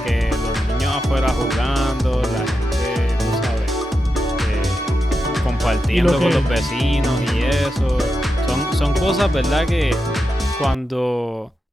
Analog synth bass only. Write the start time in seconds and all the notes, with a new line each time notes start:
0.08 D2
0.21 D1
0.56 D1
0.80 F#2
1.28 D1
1.41 A1
1.52 A1
1.65 A1
1.76 A1
2.00 A1
2.13 A2
2.48 A2
2.72 C#2
3.09 A2
3.20 A2
3.92 D2
4.05 D1
4.40 D1
4.64 F#2
5.12 D1
5.36 A1
5.49 A1
5.60 A1
5.84 B1
5.97 B2
6.32 B2
6.56 D2
6.93 B2
7.04 B2
7.28 B2
7.52 F#2
7.76 D2
7.89 D1
8.24 D1
8.48 F#2
8.96 D1
9.20 A1
9.33 A1
9.44 A1
9.68 A1
9.81 A2
10.16 A2
10.40 C#2